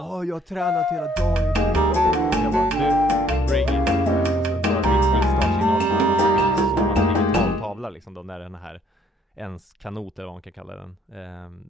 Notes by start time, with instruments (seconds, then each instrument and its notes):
0.60 bansuri F5
0.98 bansuri D#5
1.16 upright bass F1, high conga, high timbale, maracas
1.36 high conga, high timbale, maracas
1.55 grand piano A#3 D#4 G4 G#4, high conga, high timbale, claves, maracas
1.74 upright bass D2, baritone saxophone G3, grand piano A#3 D#4 G4 G#4, bansuri A#5, high conga, high timbale, maracas
1.94 baritone saxophone F#3, bansuri A5, high conga, maracas
2.03 grand piano A#3 C4 F#4 A4
2.13 baritone saxophone D3, bansuri F#5, high conga, high timbale, maracas
2.32 upright bass G1, baritone saxophone D3, bansuri G#5, high conga, high timbale, low timbale, claves, maracas
2.52 baritone saxophone F#3, bansuri A5, high conga, maracas
2.71 baritone saxophone D3, bansuri G#5, high conga, high timbale, claves, maracas
2.76 bansuri G5
2.80 grand piano A#3 D4 F4 A4
2.90 high conga, maracas
3.09 grand piano A#3 D4 F4 A4, high conga, high timbale, maracas
3.28 upright bass C2, baritone saxophone D3, bansuri F5, high conga, high timbale, claves, maracas
3.48 baritone saxophone A#2, bansuri C#5, high conga, maracas
3.67 baritone saxophone C#3, grand piano A#3 C#4 E4 G4, bansuri F5, high conga, high timbale, maracas
3.87 upright bass F2, grand piano A#3 C#4 E4 G4, high conga, high timbale, low timbale, claves, maracas
4.06 baritone saxophone C3, grand piano A#3 C#4 E4 G4, bansuri D#5, high conga, maracas
4.25 high conga, high timbale, maracas
4.44 high conga, high timbale, maracas
4.63 grand piano G#3 A#3 D#4 G4, high conga, high timbale, claves, maracas
4.83 upright bass C2, baritone saxophone G3, grand piano G#3 A#3 D#4 G4, bansuri A#5, high timbale, maracas
5.02 high conga, maracas
5.12 grand piano G3 G#3 A#3 D#4
5.22 baritone saxophone F3, bansuri G#5, high conga, high timbale, maracas
5.41 upright bass F2, high conga, high timbale, claves, maracas
5.61 baritone saxophone G3, bansuri A#5, high conga, maracas
5.80 high conga, high timbale, claves, maracas
5.90 grand piano G#3 A#3 D#4 G4
6.00 high conga, high timbale, maracas
6.18 grand piano G3 A#3 D#4 G4, high conga, maracas
6.37 upright bass C2, high conga, low timbale, claves, maracas
6.57 high conga, low timbale, maracas
6.76 grand piano G#3 A#3 D#4 G4, high conga, low timbale, maracas
6.95 upright bass F2, grand piano G#3 A#3 D#4 G4, high conga, low timbale, claves, maracas
7.14 grand piano G#3 A#3 D#4 G4, high conga, low timbale, maracas
7.33 upright bass F1, baritone saxophone F2, grand piano G#3 A#3 D#4 G4, bansuri G#5, low conga, low timbale, claves, maracas